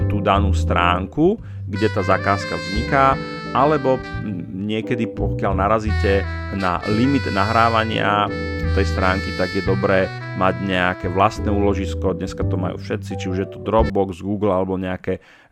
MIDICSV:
0, 0, Header, 1, 5, 480
1, 0, Start_track
1, 0, Key_signature, 1, "minor"
1, 0, Tempo, 689655
1, 238, Time_signature, 4, 2, 24, 8
1, 9673, End_track
2, 0, Start_track
2, 0, Title_t, "Muted trumpet"
2, 0, Program_c, 0, 59
2, 0, Note_on_c, 0, 69, 100
2, 148, Note_off_c, 0, 69, 0
2, 1218, Note_on_c, 0, 71, 98
2, 1358, Note_off_c, 0, 71, 0
2, 1374, Note_on_c, 0, 72, 91
2, 1521, Note_on_c, 0, 74, 100
2, 1532, Note_off_c, 0, 72, 0
2, 1681, Note_on_c, 0, 72, 106
2, 1692, Note_off_c, 0, 74, 0
2, 2004, Note_on_c, 0, 71, 90
2, 2014, Note_off_c, 0, 72, 0
2, 2161, Note_on_c, 0, 69, 94
2, 2172, Note_off_c, 0, 71, 0
2, 2484, Note_on_c, 0, 67, 82
2, 2494, Note_off_c, 0, 69, 0
2, 2801, Note_off_c, 0, 67, 0
2, 2808, Note_on_c, 0, 67, 77
2, 2914, Note_off_c, 0, 67, 0
2, 4099, Note_on_c, 0, 66, 106
2, 4343, Note_on_c, 0, 64, 90
2, 4354, Note_off_c, 0, 66, 0
2, 4571, Note_off_c, 0, 64, 0
2, 4582, Note_on_c, 0, 67, 91
2, 4649, Note_off_c, 0, 67, 0
2, 4744, Note_on_c, 0, 69, 97
2, 4902, Note_on_c, 0, 71, 103
2, 4912, Note_off_c, 0, 69, 0
2, 5610, Note_off_c, 0, 71, 0
2, 5767, Note_on_c, 0, 69, 89
2, 6015, Note_on_c, 0, 67, 95
2, 6025, Note_off_c, 0, 69, 0
2, 6253, Note_on_c, 0, 69, 104
2, 6263, Note_off_c, 0, 67, 0
2, 6735, Note_on_c, 0, 67, 87
2, 6745, Note_off_c, 0, 69, 0
2, 6968, Note_on_c, 0, 66, 92
2, 6978, Note_off_c, 0, 67, 0
2, 7099, Note_off_c, 0, 66, 0
2, 7103, Note_on_c, 0, 64, 74
2, 8272, Note_off_c, 0, 64, 0
2, 9625, Note_on_c, 0, 69, 103
2, 9673, Note_off_c, 0, 69, 0
2, 9673, End_track
3, 0, Start_track
3, 0, Title_t, "Tine electric piano"
3, 0, Program_c, 1, 4
3, 0, Note_on_c, 1, 52, 84
3, 0, Note_on_c, 1, 57, 78
3, 0, Note_on_c, 1, 62, 73
3, 0, Note_on_c, 1, 67, 79
3, 0, Note_on_c, 1, 69, 91
3, 1, Note_on_c, 1, 72, 92
3, 203, Note_off_c, 1, 69, 0
3, 457, Note_off_c, 1, 52, 0
3, 463, Note_off_c, 1, 57, 0
3, 466, Note_on_c, 1, 52, 79
3, 470, Note_off_c, 1, 62, 0
3, 471, Note_on_c, 1, 57, 66
3, 476, Note_off_c, 1, 67, 0
3, 478, Note_on_c, 1, 62, 71
3, 480, Note_off_c, 1, 72, 0
3, 484, Note_on_c, 1, 67, 73
3, 489, Note_on_c, 1, 72, 85
3, 651, Note_off_c, 1, 52, 0
3, 654, Note_off_c, 1, 57, 0
3, 657, Note_off_c, 1, 62, 0
3, 660, Note_off_c, 1, 67, 0
3, 663, Note_off_c, 1, 72, 0
3, 1427, Note_on_c, 1, 52, 63
3, 1432, Note_on_c, 1, 57, 54
3, 1439, Note_on_c, 1, 62, 56
3, 1445, Note_on_c, 1, 67, 57
3, 1453, Note_on_c, 1, 71, 58
3, 1496, Note_on_c, 1, 72, 74
3, 1498, Note_off_c, 1, 71, 0
3, 1896, Note_off_c, 1, 52, 0
3, 1903, Note_off_c, 1, 57, 0
3, 1905, Note_on_c, 1, 52, 89
3, 1908, Note_off_c, 1, 62, 0
3, 1911, Note_on_c, 1, 57, 75
3, 1914, Note_off_c, 1, 67, 0
3, 1917, Note_on_c, 1, 62, 83
3, 1922, Note_on_c, 1, 67, 77
3, 1930, Note_on_c, 1, 71, 93
3, 1947, Note_off_c, 1, 72, 0
3, 2318, Note_off_c, 1, 52, 0
3, 2321, Note_off_c, 1, 57, 0
3, 2324, Note_off_c, 1, 62, 0
3, 2326, Note_off_c, 1, 67, 0
3, 2331, Note_off_c, 1, 71, 0
3, 2389, Note_on_c, 1, 52, 72
3, 2396, Note_on_c, 1, 57, 64
3, 2399, Note_on_c, 1, 62, 61
3, 2408, Note_on_c, 1, 67, 63
3, 2414, Note_on_c, 1, 74, 70
3, 3073, Note_off_c, 1, 52, 0
3, 3076, Note_off_c, 1, 57, 0
3, 3078, Note_off_c, 1, 62, 0
3, 3082, Note_off_c, 1, 67, 0
3, 3085, Note_off_c, 1, 74, 0
3, 3348, Note_on_c, 1, 57, 84
3, 3355, Note_on_c, 1, 62, 78
3, 3359, Note_on_c, 1, 63, 85
3, 3366, Note_on_c, 1, 67, 76
3, 3372, Note_on_c, 1, 71, 92
3, 3532, Note_off_c, 1, 57, 0
3, 3536, Note_off_c, 1, 62, 0
3, 3537, Note_off_c, 1, 63, 0
3, 3541, Note_off_c, 1, 67, 0
3, 3544, Note_off_c, 1, 71, 0
3, 3583, Note_on_c, 1, 57, 75
3, 3591, Note_on_c, 1, 62, 71
3, 3597, Note_on_c, 1, 63, 71
3, 3602, Note_on_c, 1, 67, 67
3, 3606, Note_on_c, 1, 71, 75
3, 3886, Note_off_c, 1, 57, 0
3, 3890, Note_off_c, 1, 62, 0
3, 3893, Note_off_c, 1, 63, 0
3, 3895, Note_off_c, 1, 67, 0
3, 3897, Note_off_c, 1, 71, 0
3, 4785, Note_on_c, 1, 52, 74
3, 4790, Note_on_c, 1, 57, 70
3, 4796, Note_on_c, 1, 62, 66
3, 4801, Note_on_c, 1, 67, 61
3, 4808, Note_on_c, 1, 71, 85
3, 4971, Note_off_c, 1, 52, 0
3, 4973, Note_off_c, 1, 57, 0
3, 4976, Note_off_c, 1, 62, 0
3, 4979, Note_off_c, 1, 67, 0
3, 4982, Note_off_c, 1, 71, 0
3, 5499, Note_on_c, 1, 52, 86
3, 5503, Note_on_c, 1, 57, 76
3, 5509, Note_on_c, 1, 62, 75
3, 5517, Note_on_c, 1, 67, 75
3, 5523, Note_on_c, 1, 71, 88
3, 5734, Note_off_c, 1, 52, 0
3, 5739, Note_off_c, 1, 57, 0
3, 5743, Note_on_c, 1, 52, 88
3, 5748, Note_off_c, 1, 62, 0
3, 5748, Note_on_c, 1, 57, 75
3, 5752, Note_off_c, 1, 67, 0
3, 5756, Note_on_c, 1, 62, 82
3, 5758, Note_off_c, 1, 71, 0
3, 5761, Note_on_c, 1, 67, 73
3, 5767, Note_on_c, 1, 71, 94
3, 6547, Note_off_c, 1, 52, 0
3, 6549, Note_off_c, 1, 57, 0
3, 6553, Note_off_c, 1, 62, 0
3, 6556, Note_off_c, 1, 67, 0
3, 6559, Note_off_c, 1, 71, 0
3, 7903, Note_on_c, 1, 52, 79
3, 7907, Note_on_c, 1, 57, 69
3, 7914, Note_on_c, 1, 62, 73
3, 7922, Note_on_c, 1, 67, 71
3, 7927, Note_on_c, 1, 69, 68
3, 7972, Note_on_c, 1, 71, 88
3, 7975, Note_off_c, 1, 69, 0
3, 8590, Note_off_c, 1, 52, 0
3, 8592, Note_off_c, 1, 57, 0
3, 8595, Note_off_c, 1, 62, 0
3, 8600, Note_off_c, 1, 67, 0
3, 8622, Note_on_c, 1, 52, 90
3, 8624, Note_off_c, 1, 71, 0
3, 8628, Note_on_c, 1, 57, 78
3, 8634, Note_on_c, 1, 62, 90
3, 8642, Note_on_c, 1, 67, 81
3, 8645, Note_on_c, 1, 74, 95
3, 8809, Note_off_c, 1, 52, 0
3, 8812, Note_off_c, 1, 57, 0
3, 8815, Note_off_c, 1, 62, 0
3, 8819, Note_off_c, 1, 67, 0
3, 8821, Note_off_c, 1, 74, 0
3, 9122, Note_on_c, 1, 79, 72
3, 9123, Note_on_c, 1, 71, 62
3, 9252, Note_off_c, 1, 71, 0
3, 9252, Note_off_c, 1, 79, 0
3, 9258, Note_on_c, 1, 76, 66
3, 9264, Note_on_c, 1, 67, 50
3, 9353, Note_off_c, 1, 76, 0
3, 9357, Note_off_c, 1, 67, 0
3, 9357, Note_on_c, 1, 74, 65
3, 9360, Note_on_c, 1, 66, 62
3, 9489, Note_off_c, 1, 74, 0
3, 9490, Note_off_c, 1, 66, 0
3, 9500, Note_on_c, 1, 72, 68
3, 9505, Note_on_c, 1, 64, 56
3, 9590, Note_on_c, 1, 52, 87
3, 9598, Note_on_c, 1, 57, 76
3, 9603, Note_on_c, 1, 62, 89
3, 9611, Note_on_c, 1, 66, 65
3, 9613, Note_on_c, 1, 71, 91
3, 9657, Note_off_c, 1, 66, 0
3, 9673, Note_off_c, 1, 52, 0
3, 9673, Note_off_c, 1, 57, 0
3, 9673, Note_off_c, 1, 62, 0
3, 9673, Note_off_c, 1, 64, 0
3, 9673, Note_off_c, 1, 71, 0
3, 9673, Note_off_c, 1, 72, 0
3, 9673, End_track
4, 0, Start_track
4, 0, Title_t, "Upright bass"
4, 0, Program_c, 2, 32
4, 0, Note_on_c, 2, 43, 86
4, 126, Note_off_c, 2, 43, 0
4, 243, Note_on_c, 2, 40, 94
4, 693, Note_off_c, 2, 40, 0
4, 962, Note_on_c, 2, 43, 82
4, 1652, Note_off_c, 2, 43, 0
4, 1917, Note_on_c, 2, 38, 106
4, 2138, Note_off_c, 2, 38, 0
4, 2159, Note_on_c, 2, 38, 94
4, 2611, Note_off_c, 2, 38, 0
4, 2877, Note_on_c, 2, 45, 88
4, 3603, Note_on_c, 2, 35, 104
4, 3613, Note_off_c, 2, 45, 0
4, 3821, Note_off_c, 2, 35, 0
4, 3837, Note_on_c, 2, 39, 87
4, 3965, Note_off_c, 2, 39, 0
4, 4075, Note_on_c, 2, 40, 92
4, 4529, Note_off_c, 2, 40, 0
4, 4802, Note_on_c, 2, 42, 83
4, 5492, Note_off_c, 2, 42, 0
4, 5760, Note_on_c, 2, 40, 104
4, 5979, Note_off_c, 2, 40, 0
4, 5998, Note_on_c, 2, 40, 89
4, 6450, Note_off_c, 2, 40, 0
4, 6722, Note_on_c, 2, 47, 98
4, 7412, Note_off_c, 2, 47, 0
4, 7675, Note_on_c, 2, 43, 92
4, 7804, Note_off_c, 2, 43, 0
4, 7917, Note_on_c, 2, 40, 98
4, 8370, Note_off_c, 2, 40, 0
4, 8639, Note_on_c, 2, 43, 82
4, 9331, Note_off_c, 2, 43, 0
4, 9595, Note_on_c, 2, 38, 101
4, 9673, Note_off_c, 2, 38, 0
4, 9673, End_track
5, 0, Start_track
5, 0, Title_t, "Muted upright bass strokes"
5, 865, Note_on_c, 9, 29, 46
5, 935, Note_off_c, 9, 29, 0
5, 2774, Note_on_c, 9, 29, 47
5, 2844, Note_off_c, 9, 29, 0
5, 4701, Note_on_c, 9, 29, 42
5, 4770, Note_off_c, 9, 29, 0
5, 6616, Note_on_c, 9, 29, 48
5, 6686, Note_off_c, 9, 29, 0
5, 8542, Note_on_c, 9, 29, 49
5, 8612, Note_off_c, 9, 29, 0
5, 9673, End_track
0, 0, End_of_file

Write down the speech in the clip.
tú danú stránku, kde tá zakázka vzniká, alebo niekedy, pokiaľ narazíte na limit nahrávania tej stránky, tak je dobré mať nejaké vlastné úložisko. Dneska to majú všetci, či už je to Dropbox, Google alebo nejaké e,